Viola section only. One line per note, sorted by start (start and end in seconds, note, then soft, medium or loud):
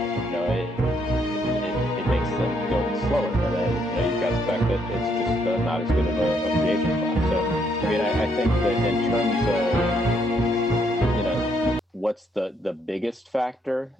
0.16 0.24 C#3 soft
0.48 0.56 C#3 soft
0.78 1.09 D#3 medium
0.78 3.31 G#3 medium
1.12 1.20 D#3 soft
1.43 1.51 D#3 soft
1.77 1.85 D#3 soft
2.08 2.38 D#3 medium
2.40 2.48 D#3 soft
2.73 2.81 D#3 soft
3.05 3.13 D#3 soft
3.35 3.65 F3 medium
3.35 8.42 A#3 medium
3.67 3.75 D3 soft
3.99 4.07 D3 soft
4.31 4.39 D3 soft
4.61 4.92 F3 medium
4.92 5.00 D3 soft
5.26 5.34 D3 soft
5.59 5.67 D3 soft
5.90 6.20 F#3 medium
6.22 6.30 D#3 soft
6.55 6.63 D#3 soft
6.89 6.97 D#3 soft
7.19 7.49 F#3 medium
7.51 7.59 D#3 soft
7.85 7.93 D#3 medium
8.16 8.24 D#3 medium
8.47 8.76 F3 medium
8.47 10.98 A#3 medium
8.80 8.88 C#3 soft
9.12 9.20 C#3 soft
9.44 9.52 C#3 soft
9.75 10.04 F3 medium
10.06 10.14 C#3 soft
10.39 10.47 C#3 soft
10.72 10.80 C#3 soft
11.02 11.31 G#3 medium
11.02 11.79 B3 medium
11.35 11.43 D#3 soft
11.67 11.75 D#3 soft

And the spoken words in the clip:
you know it, it it makes them go even slower. And then you know you've got the fact that it's just uh, not as good of a, a free agent class. So i mean I, I think that in terms of you know what's the the biggest factor?